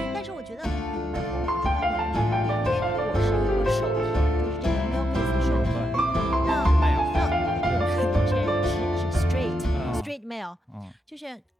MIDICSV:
0, 0, Header, 1, 6, 480
1, 0, Start_track
1, 0, Key_signature, -1, "minor"
1, 0, Tempo, 499584
1, 619, Time_signature, 4, 2, 24, 8
1, 9618, End_track
2, 0, Start_track
2, 0, Title_t, "Upright piano"
2, 0, Program_c, 0, 0
2, 1424, Note_on_c, 0, 84, 92
2, 1578, Note_off_c, 0, 84, 0
2, 1591, Note_on_c, 0, 79, 89
2, 1742, Note_off_c, 0, 79, 0
2, 1752, Note_on_c, 0, 77, 87
2, 1903, Note_off_c, 0, 77, 0
2, 1910, Note_on_c, 0, 81, 77
2, 2062, Note_off_c, 0, 81, 0
2, 2075, Note_on_c, 0, 80, 70
2, 2224, Note_off_c, 0, 80, 0
2, 2231, Note_on_c, 0, 79, 83
2, 2383, Note_off_c, 0, 79, 0
2, 2392, Note_on_c, 0, 74, 83
2, 2543, Note_off_c, 0, 74, 0
2, 2555, Note_on_c, 0, 72, 97
2, 2705, Note_off_c, 0, 72, 0
2, 2711, Note_on_c, 0, 77, 85
2, 2863, Note_off_c, 0, 77, 0
2, 2866, Note_on_c, 0, 74, 81
2, 3020, Note_off_c, 0, 74, 0
2, 3031, Note_on_c, 0, 69, 80
2, 3183, Note_off_c, 0, 69, 0
2, 3191, Note_on_c, 0, 68, 72
2, 3343, Note_off_c, 0, 68, 0
2, 3350, Note_on_c, 0, 67, 87
2, 3503, Note_off_c, 0, 67, 0
2, 3514, Note_on_c, 0, 72, 96
2, 3665, Note_off_c, 0, 72, 0
2, 3674, Note_on_c, 0, 69, 77
2, 3798, Note_on_c, 0, 68, 59
2, 3825, Note_off_c, 0, 69, 0
2, 3835, Note_off_c, 0, 68, 0
2, 3840, Note_on_c, 0, 69, 88
2, 5235, Note_off_c, 0, 69, 0
2, 5707, Note_on_c, 0, 85, 66
2, 5746, Note_off_c, 0, 85, 0
2, 5750, Note_on_c, 0, 86, 97
2, 6058, Note_off_c, 0, 86, 0
2, 6078, Note_on_c, 0, 84, 88
2, 6228, Note_off_c, 0, 84, 0
2, 6235, Note_on_c, 0, 81, 90
2, 6386, Note_off_c, 0, 81, 0
2, 6393, Note_on_c, 0, 84, 98
2, 6545, Note_off_c, 0, 84, 0
2, 6554, Note_on_c, 0, 81, 89
2, 6705, Note_off_c, 0, 81, 0
2, 6710, Note_on_c, 0, 80, 84
2, 6863, Note_off_c, 0, 80, 0
2, 6869, Note_on_c, 0, 79, 81
2, 7022, Note_off_c, 0, 79, 0
2, 7029, Note_on_c, 0, 77, 90
2, 7181, Note_on_c, 0, 79, 77
2, 7182, Note_off_c, 0, 77, 0
2, 7332, Note_on_c, 0, 77, 97
2, 7338, Note_off_c, 0, 79, 0
2, 7493, Note_off_c, 0, 77, 0
2, 7498, Note_on_c, 0, 74, 91
2, 7656, Note_off_c, 0, 74, 0
2, 7666, Note_on_c, 0, 72, 83
2, 7820, Note_off_c, 0, 72, 0
2, 7830, Note_on_c, 0, 74, 76
2, 7982, Note_off_c, 0, 74, 0
2, 7989, Note_on_c, 0, 72, 86
2, 8142, Note_off_c, 0, 72, 0
2, 8144, Note_on_c, 0, 74, 99
2, 9073, Note_off_c, 0, 74, 0
2, 9618, End_track
3, 0, Start_track
3, 0, Title_t, "Grand piano"
3, 0, Program_c, 1, 0
3, 1089, Note_on_c, 1, 65, 90
3, 1096, Note_on_c, 1, 69, 80
3, 1105, Note_on_c, 1, 74, 87
3, 1519, Note_off_c, 1, 65, 0
3, 1523, Note_off_c, 1, 69, 0
3, 1527, Note_off_c, 1, 74, 0
3, 2051, Note_on_c, 1, 65, 77
3, 2059, Note_on_c, 1, 69, 69
3, 2068, Note_on_c, 1, 74, 81
3, 2481, Note_off_c, 1, 65, 0
3, 2485, Note_off_c, 1, 69, 0
3, 2490, Note_off_c, 1, 74, 0
3, 3017, Note_on_c, 1, 65, 73
3, 3024, Note_on_c, 1, 69, 70
3, 3034, Note_on_c, 1, 72, 77
3, 3445, Note_off_c, 1, 65, 0
3, 3448, Note_off_c, 1, 69, 0
3, 3453, Note_off_c, 1, 72, 0
3, 3974, Note_on_c, 1, 65, 71
3, 3982, Note_on_c, 1, 69, 69
3, 3991, Note_on_c, 1, 74, 84
3, 4404, Note_off_c, 1, 65, 0
3, 4408, Note_off_c, 1, 69, 0
3, 4412, Note_off_c, 1, 74, 0
3, 4933, Note_on_c, 1, 64, 84
3, 4942, Note_on_c, 1, 67, 86
3, 4950, Note_on_c, 1, 72, 96
3, 5363, Note_off_c, 1, 64, 0
3, 5368, Note_off_c, 1, 67, 0
3, 5372, Note_off_c, 1, 72, 0
3, 5896, Note_on_c, 1, 64, 72
3, 5906, Note_on_c, 1, 67, 71
3, 5915, Note_on_c, 1, 69, 79
3, 6325, Note_off_c, 1, 64, 0
3, 6330, Note_off_c, 1, 67, 0
3, 6334, Note_off_c, 1, 69, 0
3, 6860, Note_on_c, 1, 65, 75
3, 6867, Note_on_c, 1, 69, 64
3, 6876, Note_on_c, 1, 74, 85
3, 7286, Note_off_c, 1, 65, 0
3, 7289, Note_off_c, 1, 69, 0
3, 7294, Note_off_c, 1, 74, 0
3, 7811, Note_on_c, 1, 65, 67
3, 7819, Note_on_c, 1, 69, 66
3, 7832, Note_on_c, 1, 74, 82
3, 8241, Note_off_c, 1, 65, 0
3, 8245, Note_off_c, 1, 69, 0
3, 8251, Note_off_c, 1, 74, 0
3, 8775, Note_on_c, 1, 65, 87
3, 8782, Note_on_c, 1, 69, 77
3, 8791, Note_on_c, 1, 74, 97
3, 9202, Note_off_c, 1, 65, 0
3, 9205, Note_off_c, 1, 69, 0
3, 9209, Note_off_c, 1, 74, 0
3, 9618, End_track
4, 0, Start_track
4, 0, Title_t, "Steel-string acoustic guitar"
4, 0, Program_c, 2, 25
4, 0, Note_on_c, 2, 55, 43
4, 0, Note_on_c, 2, 60, 40
4, 0, Note_on_c, 2, 64, 51
4, 0, Note_on_c, 2, 72, 50
4, 133, Note_off_c, 2, 72, 0
4, 136, Note_off_c, 2, 64, 0
4, 139, Note_off_c, 2, 60, 0
4, 144, Note_off_c, 2, 55, 0
4, 609, Note_on_c, 2, 50, 95
4, 613, Note_on_c, 2, 57, 88
4, 615, Note_on_c, 2, 62, 93
4, 621, Note_on_c, 2, 65, 100
4, 621, Note_on_c, 2, 69, 107
4, 888, Note_off_c, 2, 69, 0
4, 900, Note_on_c, 2, 69, 51
4, 901, Note_off_c, 2, 65, 0
4, 904, Note_off_c, 2, 50, 0
4, 906, Note_off_c, 2, 57, 0
4, 907, Note_off_c, 2, 62, 0
4, 913, Note_on_c, 2, 65, 53
4, 921, Note_on_c, 2, 62, 40
4, 1095, Note_off_c, 2, 62, 0
4, 1095, Note_off_c, 2, 65, 0
4, 1096, Note_off_c, 2, 69, 0
4, 1097, Note_on_c, 2, 50, 70
4, 1103, Note_on_c, 2, 57, 73
4, 1106, Note_on_c, 2, 62, 79
4, 1106, Note_on_c, 2, 65, 77
4, 1110, Note_on_c, 2, 69, 86
4, 1371, Note_off_c, 2, 69, 0
4, 1381, Note_off_c, 2, 65, 0
4, 1383, Note_on_c, 2, 69, 53
4, 1388, Note_off_c, 2, 50, 0
4, 1389, Note_off_c, 2, 62, 0
4, 1391, Note_off_c, 2, 57, 0
4, 1392, Note_on_c, 2, 65, 48
4, 1401, Note_on_c, 2, 62, 42
4, 1576, Note_off_c, 2, 62, 0
4, 1578, Note_off_c, 2, 69, 0
4, 1579, Note_on_c, 2, 57, 64
4, 1583, Note_off_c, 2, 65, 0
4, 1587, Note_on_c, 2, 62, 69
4, 1594, Note_on_c, 2, 65, 73
4, 1601, Note_on_c, 2, 69, 67
4, 1858, Note_off_c, 2, 69, 0
4, 1870, Note_off_c, 2, 57, 0
4, 1870, Note_on_c, 2, 69, 53
4, 1871, Note_off_c, 2, 65, 0
4, 1874, Note_off_c, 2, 62, 0
4, 1882, Note_on_c, 2, 65, 43
4, 1893, Note_on_c, 2, 62, 42
4, 2057, Note_off_c, 2, 62, 0
4, 2062, Note_off_c, 2, 65, 0
4, 2062, Note_off_c, 2, 69, 0
4, 2063, Note_on_c, 2, 50, 75
4, 2064, Note_on_c, 2, 57, 74
4, 2069, Note_on_c, 2, 62, 85
4, 2074, Note_on_c, 2, 65, 84
4, 2077, Note_on_c, 2, 69, 78
4, 2335, Note_off_c, 2, 69, 0
4, 2346, Note_on_c, 2, 69, 59
4, 2348, Note_off_c, 2, 65, 0
4, 2352, Note_off_c, 2, 50, 0
4, 2353, Note_off_c, 2, 57, 0
4, 2355, Note_off_c, 2, 62, 0
4, 2360, Note_on_c, 2, 65, 52
4, 2368, Note_on_c, 2, 62, 50
4, 2540, Note_off_c, 2, 62, 0
4, 2540, Note_off_c, 2, 69, 0
4, 2543, Note_on_c, 2, 50, 78
4, 2544, Note_off_c, 2, 65, 0
4, 2547, Note_on_c, 2, 57, 86
4, 2551, Note_on_c, 2, 62, 90
4, 2556, Note_on_c, 2, 65, 84
4, 2558, Note_on_c, 2, 69, 89
4, 2820, Note_off_c, 2, 69, 0
4, 2830, Note_off_c, 2, 65, 0
4, 2832, Note_on_c, 2, 69, 50
4, 2833, Note_off_c, 2, 50, 0
4, 2835, Note_off_c, 2, 57, 0
4, 2837, Note_off_c, 2, 62, 0
4, 2842, Note_on_c, 2, 65, 41
4, 2853, Note_on_c, 2, 62, 38
4, 3016, Note_off_c, 2, 62, 0
4, 3021, Note_on_c, 2, 50, 70
4, 3022, Note_off_c, 2, 65, 0
4, 3024, Note_off_c, 2, 69, 0
4, 3025, Note_on_c, 2, 57, 74
4, 3028, Note_on_c, 2, 62, 75
4, 3034, Note_on_c, 2, 65, 81
4, 3037, Note_on_c, 2, 69, 88
4, 3297, Note_off_c, 2, 69, 0
4, 3309, Note_on_c, 2, 69, 63
4, 3311, Note_off_c, 2, 65, 0
4, 3312, Note_off_c, 2, 50, 0
4, 3314, Note_off_c, 2, 57, 0
4, 3315, Note_off_c, 2, 62, 0
4, 3323, Note_on_c, 2, 65, 47
4, 3331, Note_on_c, 2, 62, 44
4, 3499, Note_off_c, 2, 62, 0
4, 3501, Note_on_c, 2, 57, 62
4, 3502, Note_off_c, 2, 69, 0
4, 3504, Note_off_c, 2, 65, 0
4, 3510, Note_on_c, 2, 62, 63
4, 3515, Note_on_c, 2, 65, 64
4, 3525, Note_on_c, 2, 69, 65
4, 3780, Note_off_c, 2, 69, 0
4, 3792, Note_off_c, 2, 57, 0
4, 3792, Note_off_c, 2, 65, 0
4, 3792, Note_on_c, 2, 69, 52
4, 3797, Note_off_c, 2, 62, 0
4, 3804, Note_on_c, 2, 65, 46
4, 3812, Note_on_c, 2, 62, 47
4, 3977, Note_off_c, 2, 62, 0
4, 3979, Note_on_c, 2, 50, 72
4, 3980, Note_off_c, 2, 65, 0
4, 3984, Note_off_c, 2, 69, 0
4, 3984, Note_on_c, 2, 57, 81
4, 3988, Note_on_c, 2, 62, 81
4, 3991, Note_on_c, 2, 65, 73
4, 3996, Note_on_c, 2, 69, 83
4, 4253, Note_off_c, 2, 69, 0
4, 4265, Note_on_c, 2, 69, 54
4, 4268, Note_off_c, 2, 65, 0
4, 4271, Note_off_c, 2, 50, 0
4, 4274, Note_off_c, 2, 57, 0
4, 4276, Note_off_c, 2, 62, 0
4, 4280, Note_on_c, 2, 65, 49
4, 4290, Note_on_c, 2, 62, 44
4, 4453, Note_on_c, 2, 48, 99
4, 4457, Note_on_c, 2, 52, 97
4, 4458, Note_off_c, 2, 62, 0
4, 4460, Note_on_c, 2, 55, 86
4, 4461, Note_off_c, 2, 65, 0
4, 4461, Note_off_c, 2, 69, 0
4, 4462, Note_on_c, 2, 60, 105
4, 4464, Note_on_c, 2, 64, 97
4, 4471, Note_on_c, 2, 72, 99
4, 4729, Note_off_c, 2, 72, 0
4, 4738, Note_off_c, 2, 64, 0
4, 4740, Note_on_c, 2, 72, 55
4, 4743, Note_off_c, 2, 60, 0
4, 4749, Note_off_c, 2, 48, 0
4, 4749, Note_off_c, 2, 55, 0
4, 4750, Note_on_c, 2, 64, 54
4, 4751, Note_off_c, 2, 52, 0
4, 4755, Note_on_c, 2, 60, 48
4, 4761, Note_on_c, 2, 55, 47
4, 4933, Note_off_c, 2, 55, 0
4, 4936, Note_off_c, 2, 60, 0
4, 4939, Note_off_c, 2, 64, 0
4, 4939, Note_off_c, 2, 72, 0
4, 4939, Note_on_c, 2, 48, 81
4, 4944, Note_on_c, 2, 52, 81
4, 4945, Note_on_c, 2, 55, 82
4, 4947, Note_on_c, 2, 60, 82
4, 4951, Note_on_c, 2, 64, 93
4, 4952, Note_on_c, 2, 72, 103
4, 5208, Note_off_c, 2, 72, 0
4, 5217, Note_off_c, 2, 64, 0
4, 5219, Note_on_c, 2, 72, 66
4, 5223, Note_off_c, 2, 60, 0
4, 5228, Note_on_c, 2, 64, 57
4, 5230, Note_off_c, 2, 55, 0
4, 5232, Note_off_c, 2, 48, 0
4, 5234, Note_off_c, 2, 52, 0
4, 5234, Note_on_c, 2, 60, 51
4, 5241, Note_on_c, 2, 55, 51
4, 5408, Note_off_c, 2, 55, 0
4, 5415, Note_off_c, 2, 60, 0
4, 5418, Note_off_c, 2, 72, 0
4, 5420, Note_on_c, 2, 55, 70
4, 5423, Note_off_c, 2, 64, 0
4, 5427, Note_on_c, 2, 60, 77
4, 5433, Note_on_c, 2, 64, 78
4, 5439, Note_on_c, 2, 72, 86
4, 5696, Note_off_c, 2, 72, 0
4, 5706, Note_off_c, 2, 64, 0
4, 5708, Note_on_c, 2, 72, 59
4, 5710, Note_off_c, 2, 60, 0
4, 5712, Note_off_c, 2, 55, 0
4, 5718, Note_on_c, 2, 64, 47
4, 5721, Note_on_c, 2, 60, 47
4, 5729, Note_on_c, 2, 55, 42
4, 5895, Note_off_c, 2, 55, 0
4, 5898, Note_off_c, 2, 60, 0
4, 5900, Note_on_c, 2, 48, 72
4, 5902, Note_off_c, 2, 64, 0
4, 5902, Note_off_c, 2, 72, 0
4, 5904, Note_on_c, 2, 52, 81
4, 5906, Note_on_c, 2, 55, 85
4, 5910, Note_on_c, 2, 60, 84
4, 5913, Note_on_c, 2, 64, 87
4, 5914, Note_on_c, 2, 72, 86
4, 6178, Note_off_c, 2, 72, 0
4, 6188, Note_off_c, 2, 64, 0
4, 6189, Note_on_c, 2, 72, 58
4, 6192, Note_off_c, 2, 48, 0
4, 6193, Note_off_c, 2, 60, 0
4, 6194, Note_off_c, 2, 52, 0
4, 6195, Note_off_c, 2, 55, 0
4, 6199, Note_on_c, 2, 64, 52
4, 6204, Note_on_c, 2, 60, 47
4, 6210, Note_on_c, 2, 55, 52
4, 6381, Note_on_c, 2, 50, 77
4, 6382, Note_off_c, 2, 55, 0
4, 6383, Note_off_c, 2, 72, 0
4, 6386, Note_on_c, 2, 57, 77
4, 6387, Note_off_c, 2, 60, 0
4, 6387, Note_off_c, 2, 64, 0
4, 6390, Note_on_c, 2, 62, 86
4, 6391, Note_on_c, 2, 65, 88
4, 6396, Note_on_c, 2, 69, 88
4, 6656, Note_off_c, 2, 69, 0
4, 6668, Note_on_c, 2, 69, 50
4, 6669, Note_off_c, 2, 65, 0
4, 6672, Note_off_c, 2, 50, 0
4, 6675, Note_off_c, 2, 57, 0
4, 6677, Note_off_c, 2, 62, 0
4, 6681, Note_on_c, 2, 65, 43
4, 6690, Note_on_c, 2, 62, 44
4, 6852, Note_off_c, 2, 62, 0
4, 6855, Note_off_c, 2, 65, 0
4, 6855, Note_on_c, 2, 50, 68
4, 6859, Note_off_c, 2, 69, 0
4, 6859, Note_on_c, 2, 57, 65
4, 6864, Note_on_c, 2, 62, 75
4, 6866, Note_on_c, 2, 65, 71
4, 6871, Note_on_c, 2, 69, 79
4, 7132, Note_off_c, 2, 69, 0
4, 7143, Note_on_c, 2, 69, 52
4, 7144, Note_off_c, 2, 65, 0
4, 7149, Note_off_c, 2, 50, 0
4, 7151, Note_off_c, 2, 57, 0
4, 7153, Note_off_c, 2, 62, 0
4, 7155, Note_on_c, 2, 65, 53
4, 7163, Note_on_c, 2, 62, 41
4, 7332, Note_on_c, 2, 57, 61
4, 7333, Note_off_c, 2, 62, 0
4, 7338, Note_off_c, 2, 65, 0
4, 7340, Note_off_c, 2, 69, 0
4, 7344, Note_on_c, 2, 62, 67
4, 7350, Note_on_c, 2, 65, 68
4, 7357, Note_on_c, 2, 69, 65
4, 7615, Note_off_c, 2, 69, 0
4, 7623, Note_off_c, 2, 65, 0
4, 7627, Note_off_c, 2, 57, 0
4, 7627, Note_on_c, 2, 69, 54
4, 7633, Note_off_c, 2, 62, 0
4, 7635, Note_on_c, 2, 65, 52
4, 7648, Note_on_c, 2, 62, 47
4, 7807, Note_off_c, 2, 62, 0
4, 7810, Note_on_c, 2, 50, 75
4, 7812, Note_off_c, 2, 65, 0
4, 7815, Note_off_c, 2, 69, 0
4, 7817, Note_on_c, 2, 57, 69
4, 7819, Note_on_c, 2, 62, 72
4, 7823, Note_on_c, 2, 65, 75
4, 7826, Note_on_c, 2, 69, 72
4, 8088, Note_off_c, 2, 69, 0
4, 8099, Note_on_c, 2, 69, 55
4, 8102, Note_off_c, 2, 65, 0
4, 8106, Note_off_c, 2, 50, 0
4, 8107, Note_off_c, 2, 62, 0
4, 8109, Note_off_c, 2, 57, 0
4, 8113, Note_on_c, 2, 65, 53
4, 8118, Note_on_c, 2, 62, 41
4, 8287, Note_on_c, 2, 50, 83
4, 8288, Note_off_c, 2, 62, 0
4, 8290, Note_off_c, 2, 65, 0
4, 8291, Note_off_c, 2, 69, 0
4, 8295, Note_on_c, 2, 57, 97
4, 8300, Note_on_c, 2, 62, 86
4, 8301, Note_on_c, 2, 65, 97
4, 8302, Note_on_c, 2, 69, 86
4, 8566, Note_off_c, 2, 69, 0
4, 8578, Note_off_c, 2, 65, 0
4, 8578, Note_on_c, 2, 69, 46
4, 8584, Note_off_c, 2, 50, 0
4, 8587, Note_off_c, 2, 62, 0
4, 8588, Note_off_c, 2, 57, 0
4, 8590, Note_on_c, 2, 65, 44
4, 8598, Note_on_c, 2, 62, 42
4, 8771, Note_off_c, 2, 62, 0
4, 8774, Note_off_c, 2, 65, 0
4, 8774, Note_on_c, 2, 50, 83
4, 8776, Note_off_c, 2, 69, 0
4, 8780, Note_on_c, 2, 57, 87
4, 8783, Note_on_c, 2, 62, 75
4, 8785, Note_on_c, 2, 65, 81
4, 8789, Note_on_c, 2, 69, 87
4, 9047, Note_off_c, 2, 69, 0
4, 9059, Note_on_c, 2, 69, 60
4, 9060, Note_off_c, 2, 65, 0
4, 9067, Note_off_c, 2, 50, 0
4, 9070, Note_off_c, 2, 57, 0
4, 9071, Note_off_c, 2, 62, 0
4, 9071, Note_on_c, 2, 65, 55
4, 9082, Note_on_c, 2, 62, 52
4, 9252, Note_off_c, 2, 62, 0
4, 9255, Note_off_c, 2, 69, 0
4, 9256, Note_on_c, 2, 57, 76
4, 9260, Note_off_c, 2, 65, 0
4, 9264, Note_on_c, 2, 62, 81
4, 9271, Note_on_c, 2, 65, 73
4, 9276, Note_on_c, 2, 69, 87
4, 9532, Note_off_c, 2, 69, 0
4, 9544, Note_on_c, 2, 69, 64
4, 9545, Note_off_c, 2, 65, 0
4, 9547, Note_off_c, 2, 57, 0
4, 9551, Note_off_c, 2, 62, 0
4, 9557, Note_on_c, 2, 65, 55
4, 9567, Note_on_c, 2, 62, 47
4, 9618, Note_off_c, 2, 62, 0
4, 9618, Note_off_c, 2, 65, 0
4, 9618, Note_off_c, 2, 69, 0
4, 9618, End_track
5, 0, Start_track
5, 0, Title_t, "Upright bass"
5, 0, Program_c, 3, 32
5, 623, Note_on_c, 3, 38, 80
5, 1088, Note_off_c, 3, 38, 0
5, 1104, Note_on_c, 3, 36, 88
5, 1372, Note_off_c, 3, 36, 0
5, 1579, Note_on_c, 3, 38, 86
5, 2047, Note_off_c, 3, 38, 0
5, 2060, Note_on_c, 3, 33, 96
5, 2528, Note_off_c, 3, 33, 0
5, 2538, Note_on_c, 3, 29, 77
5, 3007, Note_off_c, 3, 29, 0
5, 3017, Note_on_c, 3, 31, 90
5, 3487, Note_off_c, 3, 31, 0
5, 3503, Note_on_c, 3, 33, 79
5, 3970, Note_off_c, 3, 33, 0
5, 3986, Note_on_c, 3, 38, 84
5, 4452, Note_off_c, 3, 38, 0
5, 4468, Note_on_c, 3, 36, 79
5, 4933, Note_off_c, 3, 36, 0
5, 4952, Note_on_c, 3, 35, 90
5, 5415, Note_off_c, 3, 35, 0
5, 5432, Note_on_c, 3, 34, 85
5, 5895, Note_off_c, 3, 34, 0
5, 5911, Note_on_c, 3, 36, 92
5, 6177, Note_off_c, 3, 36, 0
5, 6391, Note_on_c, 3, 38, 87
5, 6657, Note_off_c, 3, 38, 0
5, 6870, Note_on_c, 3, 40, 88
5, 7333, Note_off_c, 3, 40, 0
5, 7346, Note_on_c, 3, 41, 80
5, 7811, Note_off_c, 3, 41, 0
5, 7830, Note_on_c, 3, 43, 96
5, 8292, Note_off_c, 3, 43, 0
5, 8309, Note_on_c, 3, 41, 82
5, 8771, Note_off_c, 3, 41, 0
5, 8788, Note_on_c, 3, 40, 90
5, 9250, Note_off_c, 3, 40, 0
5, 9267, Note_on_c, 3, 38, 92
5, 9618, Note_off_c, 3, 38, 0
5, 9618, End_track
6, 0, Start_track
6, 0, Title_t, "Muted upright bass strokes"
6, 1391, Note_on_c, 9, 29, 36
6, 1487, Note_off_c, 9, 29, 0
6, 6204, Note_on_c, 9, 29, 38
6, 6300, Note_off_c, 9, 29, 0
6, 6686, Note_on_c, 9, 29, 41
6, 6782, Note_off_c, 9, 29, 0
6, 9618, End_track
0, 0, End_of_file